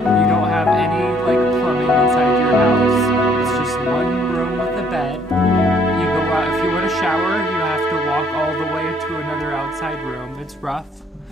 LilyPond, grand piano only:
\new Staff \with { instrumentName = "Grand piano" } { \time 4/4 \key fis \minor \tempo 4 = 43 << { fis''8 gis''4 fis''8 e''4. r8 | <fis, fis a fis' e'' fis''>1 | } \\ { gis,8 <fis' e''>8 <b fis' e''>8 <fis' e''>8 gis,8 <fis' e''>8 <b fis' e''>8 <fis' e''>8 | r1 | } >> }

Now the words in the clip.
You don't have any like plumbing inside your house. No, It's just one room with a bed. You go out if you want to shower, you have to walk all the way to another outside room. It's rough.